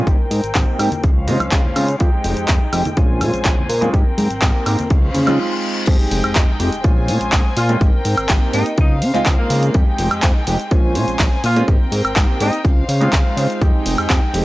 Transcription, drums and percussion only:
0.06 kick, closed hi-hat, cabasa, shaker
0.31 open hi-hat, cabasa
0.44 closed hi-hat, cabasa
0.55 kick, clap, closed hi-hat, cabasa
0.79 open hi-hat, cabasa, high woodblock
0.92 closed hi-hat, low conga, cabasa, shaker
1.04 kick, closed hi-hat, cabasa
1.28 open hi-hat, low conga, cabasa, shaker
1.40 closed hi-hat, high conga, cabasa, high woodblock, shaker
1.51 kick, clap, closed hi-hat, cabasa
1.64 low conga
1.76 open hi-hat, cabasa, high woodblock, shaker
1.88 closed hi-hat, cabasa, shaker
2.00 kick, closed hi-hat, cabasa
2.24 open hi-hat, cabasa
2.37 closed hi-hat, cabasa
2.48 kick, clap, closed hi-hat, cabasa
2.73 open hi-hat, cabasa, high woodblock
2.85 closed hi-hat, low conga, cabasa, shaker
2.96 kick, closed hi-hat, cabasa, shaker
3.20 open hi-hat, high conga, low conga, cabasa, high woodblock, shaker
3.33 closed hi-hat, cabasa, shaker
3.45 kick, clap, closed hi-hat, cabasa, shaker
3.59 low conga
3.70 open hi-hat, cabasa, shaker
3.82 closed hi-hat, high conga, cabasa, shaker
3.94 kick, closed hi-hat, cabasa
4.18 open hi-hat, high conga, cabasa, shaker
4.30 closed hi-hat, cabasa, shaker
4.42 kick, clap, closed hi-hat, cabasa
4.66 open hi-hat, cabasa, high woodblock
4.79 closed hi-hat, low conga, cabasa, shaker
4.90 kick, closed hi-hat, cabasa
5.15 open hi-hat, low conga, cabasa, shaker
5.27 closed hi-hat, high conga, cabasa, high woodblock, shaker
5.87 kick, closed hi-hat, crash, cabasa
6.11 open hi-hat, cabasa
6.24 closed hi-hat, cabasa, high woodblock
6.35 kick, clap, closed hi-hat, cabasa
6.60 open hi-hat, cabasa
6.72 closed hi-hat, cabasa
6.84 kick, closed hi-hat, cabasa
7.08 open hi-hat, cabasa
7.21 closed hi-hat, cabasa
7.32 kick, clap, open hi-hat, cabasa
7.57 open hi-hat, cabasa
7.69 closed hi-hat, cabasa
7.81 kick, closed hi-hat, cabasa
8.05 open hi-hat, cabasa
8.18 closed hi-hat, cabasa, high woodblock
8.29 kick, clap, closed hi-hat, cabasa
8.54 open hi-hat, cabasa
8.66 closed hi-hat, cabasa
8.78 kick, closed hi-hat, cabasa
9.02 open hi-hat, cabasa
9.15 closed hi-hat, cabasa
9.26 kick, clap, closed hi-hat, cabasa
9.50 open hi-hat, cabasa
9.63 closed hi-hat, cabasa
9.74 kick, closed hi-hat, cabasa
9.98 open hi-hat, cabasa
10.11 closed hi-hat, cabasa, high woodblock
10.22 kick, clap, closed hi-hat, cabasa
10.47 open hi-hat, cabasa
10.60 closed hi-hat, cabasa
10.71 kick, closed hi-hat, cabasa
10.95 open hi-hat, cabasa
11.08 closed hi-hat, cabasa
11.19 kick, clap, open hi-hat, cabasa
11.44 open hi-hat, cabasa
11.56 closed hi-hat, cabasa
11.68 kick, closed hi-hat, cabasa
11.92 open hi-hat, cabasa
12.05 closed hi-hat, cabasa, high woodblock
12.16 kick, clap, closed hi-hat, cabasa
12.41 open hi-hat, cabasa
12.53 closed hi-hat, cabasa
12.65 kick, closed hi-hat, cabasa
12.89 open hi-hat, cabasa
13.01 closed hi-hat, cabasa
13.13 kick, clap, closed hi-hat, cabasa
13.37 open hi-hat, cabasa
13.50 closed hi-hat, cabasa
13.61 kick, closed hi-hat, cabasa
13.86 open hi-hat, ride, cabasa
13.98 closed hi-hat, cabasa, high woodblock
14.10 kick, clap, closed hi-hat, cabasa
14.34 open hi-hat, ride, cabasa

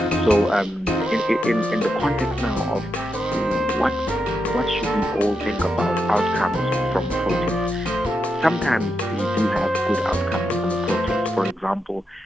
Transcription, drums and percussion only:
0.11 cowbell, high conga, high timbale, long guiro, claves, maracas
0.30 cowbell, high conga, high timbale, long guiro, claves, maracas
0.87 cowbell, high conga, high timbale, long guiro, claves, maracas
1.43 high bongo, high conga, long guiro, maracas
1.62 high bongo, high conga, maracas
1.81 high bongo, high conga, high timbale, low timbale, short guiro, claves, maracas
2.00 high bongo, high conga, high timbale, short guiro, maracas
2.18 high bongo, high conga, long guiro, maracas
2.38 high conga, high timbale, claves, maracas
2.56 high bongo, low bongo, high conga, low timbale, short guiro, maracas
2.75 high bongo, high conga, short guiro, maracas
2.94 high bongo, high conga, high timbale, long guiro, claves, maracas
3.13 high bongo, high conga, maracas
3.32 high bongo, high conga, high timbale, low timbale, short guiro, maracas
3.50 high bongo, high conga, short guiro, maracas
3.69 high bongo, high conga, high timbale, long guiro, claves, maracas
3.89 high conga
4.07 high bongo, low bongo, high conga, high timbale, low timbale, short guiro, maracas
4.26 high bongo, high conga, high timbale, short guiro, claves, maracas
4.45 high bongo, long guiro, maracas
4.64 high bongo, high conga
4.83 high bongo, high conga, high timbale, low timbale, short guiro, claves, maracas
5.02 high bongo, high conga, high timbale, short guiro, maracas
5.21 high bongo, high conga, long guiro, maracas
5.40 high conga, high timbale, claves
5.59 high bongo, low bongo, high conga, low timbale, short guiro, maracas
5.78 high bongo, high conga, short guiro, maracas
5.97 high bongo, high conga, high timbale, long guiro, claves, maracas
6.16 high bongo, high conga, maracas
6.34 high bongo, high conga, short guiro, maracas
6.53 high bongo, high conga, low timbale, short guiro, maracas
6.72 high bongo, low timbale, long guiro, claves, maracas
6.92 high conga, low timbale
7.10 high bongo, low bongo, high conga, low timbale, short guiro, maracas
7.29 high bongo, high conga, low timbale, short guiro, claves, maracas
7.48 high bongo, long guiro, maracas
7.67 high bongo, high conga, maracas
7.86 high bongo, high conga, high timbale, low timbale, short guiro, claves, maracas
8.05 high bongo, high conga, high timbale, short guiro, maracas
8.24 high bongo, high conga, long guiro, maracas
8.42 high conga, high timbale, claves
8.61 high bongo, low bongo, high conga, low timbale, short guiro, maracas
8.80 high bongo, high conga, short guiro, maracas
8.99 high bongo, high timbale, long guiro, claves, maracas
9.18 high bongo, high conga, maracas
9.37 high bongo, high conga, high timbale, low timbale, short guiro, maracas
9.56 high bongo, high conga, short guiro, maracas
9.75 high bongo, high conga, high timbale, long guiro, claves, maracas
9.94 high conga, maracas
10.13 high bongo, low bongo, high conga, high timbale, low timbale, short guiro, maracas
10.31 high bongo, high conga, high timbale, short guiro, claves, maracas
10.50 high bongo, high conga, long guiro, maracas
10.69 high bongo, high conga, maracas
10.88 high bongo, high conga, high timbale, low timbale, short guiro, claves, maracas
11.07 high bongo, high conga, high timbale, short guiro, maracas
11.26 high bongo, high conga, long guiro, maracas
11.45 high conga, high timbale, claves

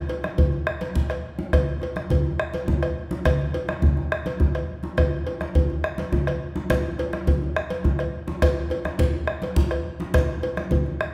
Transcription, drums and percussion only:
0.09 cowbell, djembe tone
0.24 bombo rim, djembe slap, high conga
0.38 bombo low, cowbell, djembe bass, low conga
0.53 djembe slap, djembe tone
0.67 bombo rim, djembe slap
0.81 cowbell, djembe slap, high conga
0.95 bombo low, djembe tone, low conga
1.10 bombo rim, cowbell
1.39 djembe slap, high conga, djembe tone
1.53 bombo rim, bombo low, cowbell, low conga, djembe bass
1.82 cowbell, djembe tone
1.96 bombo rim, djembe slap, high conga
2.10 bombo low, cowbell, djembe bass, low conga
2.25 djembe tone
2.39 bombo rim, djembe slap
2.53 cowbell, djembe slap, high conga
2.68 bombo low, djembe tone, djembe bass, low conga
2.83 bombo rim, cowbell
3.11 djembe slap, high conga, djembe tone
3.25 bombo rim, bombo low, cowbell, djembe slap, low conga, djembe bass
3.40 high conga
3.54 cowbell, djembe slap, high conga, djembe tone
3.68 bombo rim, djembe slap, high conga
3.82 bombo rim, bombo low, djembe slap, high conga, low conga, djembe bass
3.97 djembe tone
4.12 bombo rim, high conga
4.26 cowbell, djembe slap, high conga
4.40 bombo low, djembe slap, djembe tone, low conga, djembe bass
4.55 bombo rim, cowbell
4.83 djembe slap, high conga, djembe tone
4.97 bombo rim, bombo low, cowbell, low conga, djembe bass
5.27 cowbell, djembe tone
5.41 bombo rim, djembe slap, high conga
5.55 bombo low, cowbell, low conga, djembe bass
5.70 djembe slap, djembe tone
5.84 bombo rim, djembe slap
5.98 cowbell, djembe slap, high conga
6.12 bombo low, djembe tone, djembe bass, low conga
6.27 bombo rim, cowbell
6.56 djembe slap, high conga, djembe tone
6.70 bombo rim, bombo low, cowbell, low conga, djembe bass
6.99 cowbell, djembe tone
7.13 bombo rim, djembe slap, high conga
7.27 bombo low, cowbell, low conga, djembe bass
7.42 djembe slap, djembe tone
7.56 bombo rim, djembe slap
7.70 cowbell, djembe slap, high conga
7.84 bombo low, djembe tone, djembe bass, low conga
7.99 bombo rim, cowbell
8.28 djembe slap, djembe tone, high conga
8.42 bombo rim, bombo low, cowbell, low conga, djembe bass
8.70 cowbell, djembe tone
8.85 bombo rim, djembe slap, high conga
8.99 bombo low, cowbell, djembe bass, low conga
9.13 djembe slap, djembe tone
9.27 bombo rim, djembe slap
9.42 cowbell, djembe slap, high conga
9.56 bombo low, djembe tone, low conga, djembe bass
9.71 bombo rim, cowbell
10.00 djembe slap, high conga, djembe tone
10.14 bombo rim, bombo low, cowbell, low conga, djembe bass
10.29 bombo rim
10.43 bombo rim, cowbell, djembe tone
10.57 bombo rim, djembe slap, high conga
10.71 bombo low, cowbell, low conga, djembe bass
10.86 djembe tone
11.00 bombo rim, high conga

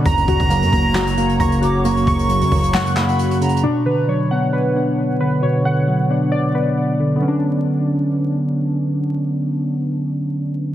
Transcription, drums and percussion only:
0.06 kick, closed hi-hat
0.17 closed hi-hat
0.28 kick, closed hi-hat
0.40 kick, closed hi-hat
0.50 closed hi-hat
0.62 closed hi-hat
0.73 kick, closed hi-hat
0.95 snare, clap
1.07 closed hi-hat
1.18 closed hi-hat
1.29 closed hi-hat
1.40 kick, closed hi-hat
1.52 closed hi-hat
1.62 closed hi-hat
1.85 closed hi-hat
1.97 closed hi-hat
2.07 kick, closed hi-hat
2.19 closed hi-hat
2.29 closed hi-hat
2.41 closed hi-hat
2.52 kick, closed hi-hat, open hi-hat
2.64 closed hi-hat
2.74 snare, clap
2.86 closed hi-hat
2.97 snare, clap
3.09 closed hi-hat
3.19 closed hi-hat
3.31 closed hi-hat
3.41 closed hi-hat
3.49 closed hi-hat
3.56 closed hi-hat

